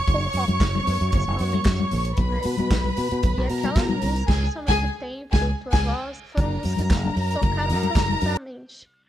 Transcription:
Already playing: violin section C#5 C#6
0.08 fingered electric bass F#1, kick, closed hi-hat, muted conga, low conga
0.33 fingered electric bass F#2, open hi-hat, muted conga
0.48 fingered electric bass F#2, closed hi-hat, high conga
0.60 fingered electric bass F#1, kick, snare, clap, closed hi-hat, muted conga
0.75 high conga
0.87 fingered electric bass F#2, open hi-hat, muted conga
1.01 fingered electric bass F#2, closed hi-hat
1.12 fingered electric bass F#1, kick, closed hi-hat, low conga
1.28 fingered electric bass F#1
1.39 fingered electric bass F#2, open hi-hat, muted conga
1.52 closed hi-hat, high conga
1.64 fingered electric bass F#2, kick, snare, clap, closed hi-hat
1.79 high conga
1.91 fingered electric bass A#1, open hi-hat, muted conga, low conga
2.05 closed hi-hat
2.17 fingered electric bass B1, violin section B4 B5, kick, closed hi-hat, low conga
2.42 fingered electric bass B2, open hi-hat, muted conga
2.57 fingered electric bass B2, closed hi-hat, high conga
2.71 fingered electric bass B1, kick, snare, clap, closed hi-hat, muted conga
2.84 high conga
2.96 fingered electric bass B2, open hi-hat, muted conga
3.11 fingered electric bass B2, closed hi-hat
3.23 fingered electric bass B1, kick, closed hi-hat, low conga
3.38 fingered electric bass B1
3.48 fingered electric bass B2, violin section A#4 A#5, open hi-hat, muted conga
3.63 closed hi-hat, high conga
3.75 fingered electric bass B2, kick, snare, clap, closed hi-hat, muted conga
3.89 high conga
4.02 fingered electric bass C2, open hi-hat, low conga
4.16 closed hi-hat
4.27 fingered electric bass C#2, violin section G#4 G#5, kick, snare, crash
4.68 fingered electric bass C#2, violin section G#4 G#5, kick, snare
5.32 fingered electric bass C#2, violin section G#4 G#5, kick, snare
5.72 fingered electric bass C#2, violin section G#4 G#5, kick, snare, crash
6.37 fingered electric bass F#1, violin section A#4 A#5, kick, closed hi-hat, low conga
6.63 fingered electric bass F#2, open hi-hat, muted conga
6.77 fingered electric bass F#2, closed hi-hat, high conga
6.90 fingered electric bass F#1, kick, snare, clap, closed hi-hat
7.04 high conga
7.16 fingered electric bass F#2, open hi-hat
7.31 closed hi-hat
7.42 fingered electric bass F#1, kick, closed hi-hat, high conga, low conga
7.69 fingered electric bass F#2, open hi-hat
7.83 closed hi-hat, high conga
7.95 fingered electric bass F#1, kick, snare, clap, closed hi-hat
8.09 high conga
8.21 fingered electric bass F#2, open hi-hat, muted conga

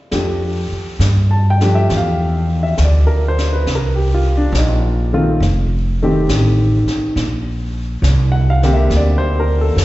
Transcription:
Already playing: grand piano C4 D4 F4
0.11 upright bass F2, grand piano F3 A3 D4 G4, brush sweep, snare
0.72 muted upright bass stroke
0.99 upright bass G2, snare, hi-hat pedal
1.31 grand piano A5
1.50 grand piano G5
1.61 grand piano F3 A3 D4 G4, snare
1.75 grand piano E5
1.90 upright bass E2, brush sweep, snare
1.97 grand piano F5
2.63 grand piano E5
2.78 upright bass D2, snare, hi-hat pedal
2.85 grand piano D5
3.07 grand piano A#4
3.28 grand piano C5
3.38 snare
3.53 grand piano B4
3.66 upright bass C2, brush sweep, snare
3.75 grand piano A#4
3.95 grand piano G4
4.14 grand piano F4
4.37 grand piano D4
4.52 upright bass A#1, snare, hi-hat pedal
4.58 grand piano D#4
5.13 grand piano D#3 A3 C4 F4
5.40 upright bass F1, brush sweep, snare
6.02 grand piano D#3 A3 C4 G4
6.29 upright bass A1, snare, hi-hat pedal
6.88 muted upright bass stroke, snare
7.16 upright bass A#1, brush sweep, snare
8.02 upright bass C2, snare, hi-hat pedal
8.32 grand piano F#5
8.50 grand piano F5
8.63 grand piano D3 A#3 C4 G4, snare
8.73 grand piano E5
8.90 upright bass D2, brush sweep, snare
8.97 grand piano D5
9.18 grand piano C5
9.40 grand piano A#4
9.61 grand piano A4
9.76 upright bass F2, snare, hi-hat pedal

